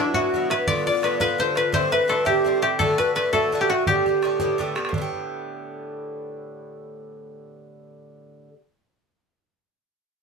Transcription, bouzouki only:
0.00 0.13 B2 medium
0.00 0.14 F#3 medium
0.00 0.14 B3 medium
0.00 0.14 E4 medium
0.15 0.32 B2 soft
0.15 0.33 F#3 medium
0.15 0.34 B3 medium
0.15 0.33 E4 medium
0.34 0.50 B2 medium
0.34 0.51 F#3 medium
0.34 0.50 B3 medium
0.34 0.49 E4 medium
0.50 0.68 F#3 soft
0.50 0.68 B3 soft
0.50 0.67 E4 soft
0.68 0.87 G2 medium
0.68 0.87 D3 medium
0.68 0.87 B3 medium
0.68 0.85 F4 medium
0.86 1.02 D3 soft
0.86 1.03 B3 soft
0.86 1.03 F4 soft
1.02 1.20 G2 medium
1.02 1.20 D3 medium
1.02 1.19 B3 medium
1.02 1.19 F4 medium
1.20 1.37 G2 medium
1.20 1.38 D3 medium
1.20 1.39 B3 medium
1.20 1.39 F4 medium
1.38 1.56 G2 medium
1.38 1.57 D3 medium
1.38 1.56 B3 medium
1.38 1.54 F4 medium
1.55 1.72 D3 soft
1.55 1.74 B3 soft
1.55 1.73 F4 soft
1.73 1.92 G2 medium
1.73 1.93 D3 medium
1.73 1.92 C4 medium
1.73 1.90 E4 medium
1.91 2.08 D3 soft
1.91 2.09 C4 soft
1.91 2.09 E4 soft
2.08 2.26 G2 medium
2.08 2.25 D3 medium
2.08 2.25 C4 medium
2.08 2.24 E4 medium
2.25 2.43 G2 soft
2.25 2.45 D3 medium
2.25 2.45 C4 medium
2.25 2.45 E4 medium
2.45 2.62 G2 medium
2.45 2.63 D3 medium
2.45 2.62 C4 medium
2.45 2.61 E4 medium
2.62 2.79 D3 soft
2.62 2.80 C4 soft
2.62 2.79 E4 soft
2.79 2.99 A2 medium
2.79 2.99 D3 medium
2.79 2.99 A3 medium
2.79 2.97 F#4 medium
2.98 3.15 D3 soft
2.98 3.16 A3 soft
2.98 3.16 F#4 soft
3.15 3.33 A2 medium
3.15 3.33 D3 medium
3.15 3.32 A3 medium
3.15 3.32 F#4 medium
3.33 3.51 A2 medium
3.33 3.52 D3 medium
3.33 3.53 A3 medium
3.33 3.52 F#4 medium
3.52 3.69 A2 medium
3.52 3.70 D3 medium
3.52 3.69 A3 medium
3.52 3.68 F#4 medium
3.70 3.87 D3 soft
3.70 3.87 A3 soft
3.70 3.87 F#4 soft
3.87 4.06 A2 medium
3.87 4.07 D3 medium
3.87 4.06 B3 medium
3.87 4.05 G4 medium
4.06 4.22 D3 soft
4.06 4.23 B3 soft
4.06 4.23 G4 soft
4.22 4.40 A2 medium
4.22 4.40 D3 medium
4.22 4.39 B3 medium
4.22 4.39 G4 medium
4.40 4.57 A2 medium
4.40 4.58 D3 medium
4.40 4.59 B3 medium
4.40 4.59 G4 medium
4.58 4.76 A2 medium
4.58 4.76 D3 medium
4.58 4.76 B3 medium
4.58 4.74 G4 medium
4.75 4.93 D3 soft
4.75 4.94 B3 soft
4.75 4.93 G4 medium
4.89 8.48 A2 medium
4.94 8.53 D3 medium
4.94 8.57 B3 medium
5.02 8.60 G4 medium

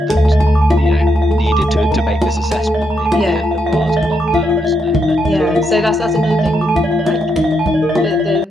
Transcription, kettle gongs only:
0.00 0.66 D3 medium
0.10 1.87 A4 medium
0.14 3.71 D2 loud
0.71 0.79 D#4 soft
1.92 2.00 D#4 soft
2.52 4.29 A4 medium
3.13 3.21 D#4 soft
3.73 5.50 D#3 medium
4.33 4.41 D#4 soft
4.94 5.55 D#4 medium
5.56 5.64 D#4 soft
6.17 7.93 D#3 medium
6.78 6.86 D#4 soft
7.37 7.97 D#4 medium
7.98 8.06 D#4 medium

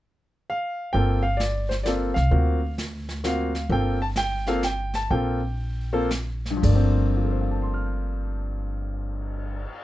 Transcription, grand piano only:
0.50 0.92 F5 medium
0.93 1.21 A#3 medium
0.93 1.22 C4 medium
0.93 1.21 F4 medium
0.93 1.22 A4 medium
0.93 1.25 G5 medium
1.23 1.39 F5 medium
1.37 1.70 D5 medium
1.69 1.74 C5 medium
1.83 2.13 A#3 medium
1.83 2.13 C4 medium
1.83 2.14 F4 medium
1.83 2.14 A4 medium
1.83 1.91 D5 medium
2.14 2.73 F5 medium
2.31 2.59 A#3 medium
2.31 2.59 C4 medium
2.31 2.59 F4 medium
2.31 2.60 F#4 medium
3.24 3.51 A#3 medium
3.24 3.51 C4 medium
3.24 3.51 F4 medium
3.24 3.52 F#4 medium
3.24 3.68 F5 medium
3.70 3.97 A#3 medium
3.70 3.97 C4 medium
3.70 3.98 F4 soft
3.70 3.98 A4 medium
3.70 3.99 G5 medium
4.02 4.07 A5 medium
4.17 4.45 G5 medium
4.48 4.61 A#3 medium
4.48 4.61 C4 medium
4.48 4.62 F4 medium
4.48 4.62 A4 medium
4.48 4.62 F5 medium
4.64 4.96 G5 medium
4.95 5.10 A5 medium
5.10 5.39 A#3 medium
5.10 5.40 C4 soft
5.10 5.40 F4 medium
5.10 5.40 A4 medium
5.10 6.06 G5 medium
5.93 6.08 A#3 medium
5.93 6.08 C4 medium
5.93 6.09 F4 medium
5.93 6.09 A4 medium
6.50 9.56 G2 medium
6.57 9.62 F3 medium
6.63 9.69 A3 medium
6.63 9.66 D5 medium
6.69 9.75 A#3 medium
6.75 9.81 C4 medium
7.17 9.83 F4 soft
7.24 9.83 A4 soft
7.32 9.83 C5 soft
7.41 9.83 F5 soft
7.51 9.83 A5 soft
7.62 9.83 C6 soft
7.74 9.83 F6 soft

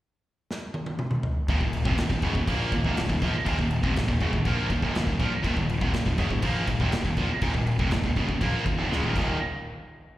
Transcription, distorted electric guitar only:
1.49 1.59 D#2 medium
1.49 1.60 A#2 loud
1.61 1.81 D#2 medium
1.61 1.81 A#2 medium
1.85 1.96 F2 medium
1.85 1.97 C3 medium
1.97 2.09 D#2 medium
1.97 2.09 A#2 medium
2.10 2.23 D#2 medium
2.10 2.23 A#2 medium
2.23 2.35 F#2 medium
2.23 2.35 C#3 medium
2.35 2.48 D#2 medium
2.35 2.47 A#2 medium
2.48 2.72 A#2 medium
2.48 2.72 F3 loud
2.48 2.72 A#3 loud
2.74 2.85 D#2 medium
2.74 2.84 A#2 medium
2.86 2.96 D#2 medium
2.86 2.96 A#2 loud
2.97 3.08 D#2 medium
2.97 3.09 A#2 medium
3.09 3.22 D#2 medium
3.09 3.21 A#2 medium
3.22 3.34 A#2 medium
3.22 3.34 F3 loud
3.33 muted distorted electric guitar stroke medium
3.45 3.57 D#2 medium
3.45 3.57 A#2 loud
3.58 3.79 D#2 medium
3.58 3.79 A#2 medium
3.83 3.95 F2 medium
3.83 3.95 C3 loud
3.95 4.07 D#2 medium
3.95 4.07 A#2 medium
4.08 4.20 D#2 medium
4.08 4.20 A#2 medium
4.20 4.32 F#2 medium
4.20 4.33 C#3 loud
4.33 4.45 D#2 medium
4.33 4.44 A#2 medium
4.46 4.69 A#2 loud
4.46 4.70 F3 loud
4.46 4.70 A#3 loud
4.70 4.82 D#2 medium
4.70 4.83 A#2 medium
4.83 4.94 D#2 medium
4.83 4.95 A#2 loud
4.96 5.06 D#2 medium
4.96 5.07 A#2 medium
5.08 5.20 D#2 medium
5.08 5.18 A#2 medium
5.20 5.31 A#2 loud
5.20 5.32 F3 loud
5.33 muted distorted electric guitar stroke medium
5.43 5.55 D#2 loud
5.43 5.55 A#2 loud
5.56 5.76 D#2 medium
5.56 5.76 A#2 medium
5.81 5.93 F2 medium
5.81 5.93 C3 medium
5.93 6.05 D#2 medium
5.93 6.05 A#2 medium
6.06 6.18 D#2 medium
6.06 6.18 A#2 medium
6.18 6.30 F#2 medium
6.18 6.30 C#3 medium
6.31 6.43 D#2 medium
6.31 6.41 A#2 medium
6.43 6.66 A#2 loud
6.43 6.67 F3 loud
6.43 6.67 A#3 loud
6.67 6.79 D#2 medium
6.67 6.79 A#2 medium
6.80 6.92 D#2 medium
6.80 6.92 A#2 medium
6.93 7.04 D#2 medium
6.93 7.04 A#2 medium
7.05 7.18 D#2 medium
7.05 7.16 A#2 medium
7.18 7.29 A#2 medium
7.18 7.29 F3 loud
7.31 muted distorted electric guitar stroke medium
7.42 7.53 D#2 medium
7.42 7.53 A#2 loud
7.54 7.74 D#2 medium
7.54 7.74 A#2 medium
7.79 7.91 F2 medium
7.79 7.91 C3 medium
7.92 8.04 D#2 medium
7.92 8.05 A#2 medium
8.05 8.16 D#2 medium
8.05 8.17 A#2 medium
8.17 8.28 F#2 medium
8.17 8.28 C#3 loud
8.30 8.42 D#2 medium
8.30 8.40 A#2 medium
8.41 8.65 A#2 loud
8.41 8.65 F3 loud
8.41 8.66 A#3 loud
8.66 8.77 D#2 medium
8.66 8.79 A#2 medium
8.79 8.90 D#2 medium
8.79 8.91 A#2 loud
8.92 9.03 C#3 loud
8.92 9.03 G#3 loud
9.04 9.15 D#2 medium
9.04 9.15 A#2 medium
9.16 9.36 D#2 medium
9.16 9.36 A#2 medium
9.16 9.36 D#3 loud

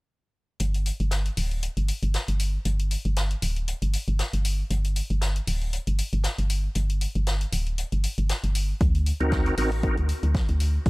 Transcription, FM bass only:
0.60 0.91 G1 medium
1.00 1.30 G1 medium
1.37 1.68 D1 medium
1.77 1.92 G1 medium
2.03 2.17 G1 medium
2.28 2.58 G1 medium
2.65 2.96 G1 loud
3.05 3.35 G1 medium
3.42 3.73 D1 medium
3.82 3.97 G1 medium
4.08 4.22 G1 medium
4.33 4.63 G1 medium
4.71 5.01 G1 medium
5.10 5.40 G1 medium
5.47 5.78 D1 medium
5.87 6.02 G1 medium
6.13 6.27 G1 medium
6.38 6.68 G1 medium
6.76 7.07 G1 loud
7.15 7.45 G1 medium
7.53 7.83 D1 medium
7.92 8.07 G1 medium
8.18 8.33 G1 medium
8.44 8.74 G1 medium
8.81 9.12 D2 medium
9.21 9.50 D2 medium
9.58 9.89 A1 medium
9.97 10.12 D2 medium
10.23 10.38 D2 medium
10.49 10.79 D2 medium
10.86 10.89 D2 loud

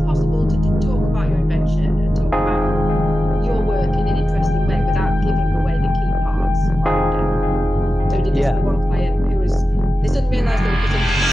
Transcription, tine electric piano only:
0.00 2.29 C4 medium
0.00 2.30 D#4 medium
0.00 2.30 F4 medium
0.00 2.29 G#4 medium
2.32 6.82 C4 medium
2.32 6.82 D#4 medium
2.32 6.82 F4 medium
2.32 6.82 G#4 medium
6.85 11.32 C4 medium
6.85 11.32 D#4 medium
6.85 11.32 F4 medium
6.85 11.32 G#4 medium

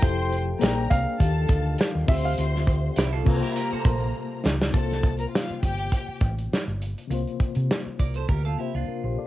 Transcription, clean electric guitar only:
2.98 3.13 E4 medium
2.98 3.12 G4 medium
3.13 3.41 F4 medium
3.13 3.41 A4 medium
3.43 3.56 E4 medium
3.43 3.55 G4 medium
3.56 3.71 G4 medium
3.56 3.71 A#4 medium
3.72 4.57 A4 medium
3.72 4.57 C5 medium
8.00 8.15 A#4 soft
8.00 8.15 D5 medium
8.16 8.29 A4 soft
8.16 8.28 C5 medium
8.29 8.44 G4 medium
8.29 8.44 A#4 medium
8.45 8.58 F4 medium
8.45 8.58 A4 medium
8.59 8.74 E4 soft
8.59 8.74 G4 medium
8.75 9.27 D4 medium
8.75 9.27 F4 medium

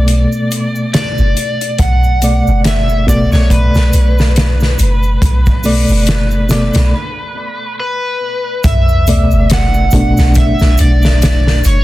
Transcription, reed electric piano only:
0.00 2.17 B2 medium
0.00 2.18 A3 medium
0.00 2.19 D5 loud
2.23 3.04 B2 medium
2.23 3.04 A3 medium
2.23 3.04 D5 medium
3.06 5.60 B2 medium
3.06 5.61 A3 medium
3.06 5.61 D5 loud
5.64 6.46 B2 medium
5.64 6.46 A3 medium
5.64 6.47 D5 medium
6.49 6.93 B2 medium
6.49 6.93 A3 medium
6.49 6.94 D5 loud
9.07 9.89 B2 medium
9.07 9.89 A3 medium
9.07 9.90 D5 medium
9.92 11.84 B2 medium
9.92 11.84 A3 medium
9.92 11.84 D4 medium

